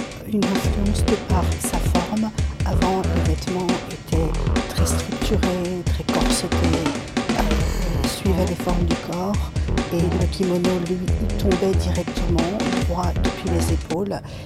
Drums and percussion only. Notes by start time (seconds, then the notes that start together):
0.12 ride
0.43 snare, ride
0.55 snare, ride
0.64 kick, ride
0.86 ride
0.99 kick
1.08 snare, ride
1.30 kick, ride
1.42 snare
1.52 ride
1.64 snare
1.73 snare, ride
1.86 kick
1.95 snare, ride
2.17 ride
2.38 kick, ride
2.60 kick, ride
2.73 kick
2.82 snare, ride
3.04 ride
3.16 snare
3.25 kick, ride
3.38 ride
3.47 snare, ride
3.60 ride
3.69 snare, ride
3.91 ride
4.12 kick, ride
4.34 ride
4.47 kick
4.56 snare, ride
4.78 kick, ride
4.90 snare
5.00 ride
5.12 snare
5.22 snare, ride
5.34 kick
5.43 snare, ride
5.65 ride
5.87 kick, ride
6.09 snare, ride
6.15 snare, ride
6.21 snare, ride
6.26 snare, ride
6.30 snare, ride
6.52 snare, ride
6.64 snare, ride
6.73 snare, ride
6.86 snare, ride
6.95 snare, ride
7.08 ride
7.17 snare, ride
7.29 snare, ride
7.39 snare, ride
7.51 snare, ride
7.60 kick, crash, ride
7.82 ride
7.94 kick
8.04 snare, ride
8.25 kick, ride
8.38 snare
8.47 ride
8.60 snare
8.69 snare, ride
8.81 kick
8.91 snare, ride
9.13 ride
9.34 kick, ride
9.56 kick, ride
9.68 kick
9.78 snare, ride
9.99 ride
10.12 snare
10.21 kick, ride
10.34 ride
10.43 snare, ride
10.55 ride
10.65 snare, ride
10.86 ride
11.08 kick, ride
11.30 ride
11.42 kick
11.51 snare, ride
11.73 kick, ride
11.95 ride
12.08 snare
12.17 snare, ride
12.29 kick
12.38 snare, ride
12.60 snare, ride
12.66 snare, ride
12.73 snare, ride
12.77 snare, ride
12.81 kick, ride
13.03 kick, ride
13.16 kick
13.25 snare, ride
13.47 ride
13.59 snare
13.69 kick, ride
13.81 ride
13.90 snare, ride